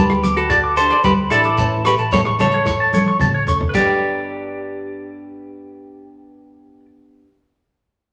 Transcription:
0.00 0.34 G4 medium
0.00 0.39 B4 medium
0.10 0.89 D2 medium
0.10 cross-stick medium
0.23 0.39 G4 medium
0.23 0.32 D6 medium
0.23 closed hi-hat soft
0.23 high conga medium
0.23 shekere medium
0.37 0.74 F#4 medium
0.37 0.76 A4 medium
0.37 closed hi-hat soft
0.50 0.58 D5 medium
0.50 kick medium
0.50 cross-stick medium
0.50 closed hi-hat soft
0.50 muted conga soft
0.50 shekere medium
0.64 0.72 D6 medium
0.77 0.95 D4 soft
0.77 0.93 G4 medium
0.77 1.02 A4 medium
0.77 1.04 C5 medium
0.77 0.85 A5 medium
0.77 closed hi-hat soft
0.77 shekere medium
0.90 0.99 D5 medium
0.90 cross-stick medium
0.90 closed hi-hat soft
1.04 1.27 D2 medium
1.04 1.12 G4 medium
1.04 1.12 B4 medium
1.04 kick medium
1.04 closed hi-hat medium
1.04 high conga medium
1.04 shekere medium
1.30 1.53 A1 medium
1.30 1.49 D4 soft
1.30 1.81 E4 medium
1.30 1.47 G4 soft
1.30 1.87 A4 medium
1.30 1.40 D5 medium
1.30 cross-stick medium
1.30 closed hi-hat soft
1.30 muted conga soft
1.30 shekere medium
1.44 1.53 D6 medium
1.44 closed hi-hat soft
1.57 1.92 A1 medium
1.57 1.75 E3 medium
1.57 1.75 A3 medium
1.57 1.75 C#4 medium
1.57 1.76 A4 medium
1.57 1.67 A5 medium
1.57 kick medium
1.57 closed hi-hat soft
1.57 muted conga soft
1.57 shekere medium
1.84 2.02 A3 soft
1.84 2.02 C#4 soft
1.84 1.95 G4 medium
1.84 2.01 A4 soft
1.84 1.94 B4 medium
1.84 1.94 C#6 medium
1.84 cross-stick medium
1.84 closed hi-hat soft
1.84 muted conga soft
1.84 shekere medium
1.98 2.21 A1 medium
1.98 2.07 A5 medium
1.98 closed hi-hat soft
2.11 2.21 A4 medium
2.11 2.20 C#5 medium
2.11 kick medium
2.11 closed hi-hat soft
2.11 high conga loud
2.11 shekere medium
2.25 3.05 A1 medium
2.25 2.34 C#6 medium
2.25 cross-stick medium
2.38 2.57 A3 soft
2.38 2.56 C#4 soft
2.38 2.55 A4 soft
2.38 3.45 A4 medium
2.38 3.45 C#5 medium
2.38 2.48 A5 medium
2.38 closed hi-hat soft
2.38 high conga medium
2.38 low conga medium
2.38 shekere medium
2.52 2.62 C#5 medium
2.52 closed hi-hat soft
2.66 2.75 C#6 medium
2.66 kick medium
2.66 snare soft
2.66 muted conga soft
2.66 shekere medium
2.80 2.88 A5 medium
2.92 3.11 A3 soft
2.92 3.10 C#4 soft
2.92 3.09 A4 soft
2.92 3.02 C#5 medium
2.92 high tom soft
2.92 high conga medium
2.92 shekere medium
3.06 3.16 C#6 medium
3.06 high tom soft
3.20 3.43 A1 medium
3.20 3.29 A5 medium
3.20 kick medium
3.20 mid tom medium
3.20 high conga medium
3.20 low conga medium
3.20 shekere medium
3.34 3.43 C#5 medium
3.47 3.70 D2 medium
3.47 3.65 A3 soft
3.47 3.64 C#4 soft
3.47 3.64 A4 soft
3.47 3.56 C#6 medium
3.47 floor tom medium
3.47 muted conga soft
3.47 shekere medium
3.61 floor tom medium
3.69 7.21 B3 medium
3.69 6.80 B4 medium
3.74 6.85 G1 medium
3.74 7.27 D4 medium
3.74 6.85 G4 medium
3.74 6.86 D5 medium
3.74 kick medium
3.74 crash medium
3.74 muted conga medium
3.74 shekere medium
3.81 7.32 G4 medium
3.81 muted clean electric guitar stroke medium

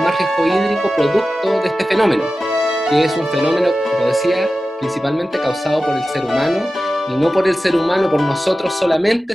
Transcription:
0.00 0.48 E4 soft
0.00 0.50 A4 soft
0.00 1.01 C#5 loud
0.00 0.50 C#5 soft
0.00 0.51 E5 soft
0.00 0.50 A5 medium
0.49 0.97 E4 medium
0.49 0.98 A4 medium
0.49 0.97 C#5 soft
0.49 0.98 E5 medium
0.49 0.76 F#5 medium
0.76 1.68 E5 medium
0.98 1.45 E4 medium
0.98 1.47 A4 medium
0.98 1.46 B4 medium
0.98 1.46 C#5 medium
0.98 1.46 E5 medium
1.46 1.93 E4 medium
1.46 2.38 A4 medium
1.46 1.95 A4 medium
1.46 1.94 C#5 medium
1.46 1.95 E5 medium
1.94 2.39 E4 medium
1.94 2.41 A4 medium
1.94 2.40 C#5 medium
1.94 2.41 E5 medium
2.19 2.40 D5 medium
2.39 2.87 E4 medium
2.39 2.89 A4 medium
2.39 2.88 C#5 medium
2.39 2.84 E5 loud
2.39 2.89 E5 medium
2.44 3.34 A4 medium
2.87 3.36 E4 medium
2.87 3.38 A4 soft
2.87 3.37 C#5 soft
2.87 3.37 E5 soft
2.87 3.14 F#5 medium
3.11 3.24 E5 medium
3.23 3.59 D5 medium
3.38 3.84 E4 medium
3.38 5.06 A4 medium
3.38 3.85 A4 medium
3.38 3.85 C#5 soft
3.38 3.85 E5 medium
3.60 5.04 C#5 medium
3.85 4.32 E4 medium
3.85 4.33 A4 medium
3.85 4.33 C#5 medium
3.85 4.33 E5 medium
4.33 4.82 E4 medium
4.33 4.82 A4 soft
4.33 4.82 C#5 medium
4.33 4.83 E5 medium
4.83 5.32 E4 medium
4.83 5.32 A4 medium
4.83 5.32 C#5 medium
4.83 5.32 E5 medium
5.33 5.81 D4 medium
5.33 5.80 A4 medium
5.33 5.82 D5 medium
5.33 5.78 D5 medium
5.33 5.81 F#5 medium
5.81 6.07 D4 soft
5.81 6.07 A4 soft
5.81 6.06 D5 soft
5.81 6.28 F#5 medium
5.81 6.05 F#5 soft
6.06 6.27 A4 soft
6.06 6.28 D5 soft
6.06 6.28 F#5 soft
6.28 6.73 D4 medium
6.28 6.74 A4 medium
6.28 6.74 D5 medium
6.28 6.53 E5 medium
6.28 6.75 F#5 medium
6.57 7.24 D5 medium
6.74 7.21 D4 medium
6.74 7.22 G4 medium
6.74 7.23 B4 medium
6.74 7.23 D5 medium
7.22 7.68 D4 medium
7.22 7.69 G4 soft
7.22 7.69 B4 soft
7.22 7.70 D5 medium
7.70 7.96 D4 medium
7.70 7.96 G4 medium
7.70 7.96 B4 medium
7.70 7.96 D5 medium
7.97 8.17 G4 soft
7.97 8.18 B4 soft
7.97 8.19 D5 medium
8.18 8.64 E4 medium
8.18 8.65 G4 medium
8.18 8.65 B4 medium
8.18 8.66 E5 medium
8.66 8.92 E4 soft
8.66 8.92 G4 medium
8.66 8.91 B4 medium
8.66 8.91 E5 medium

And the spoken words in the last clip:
más riesgo hídrico producto de este fenómeno, que es un fenómeno, como decía, principalmente causado por el ser humano, y no por el ser humano, por nosotros solamente,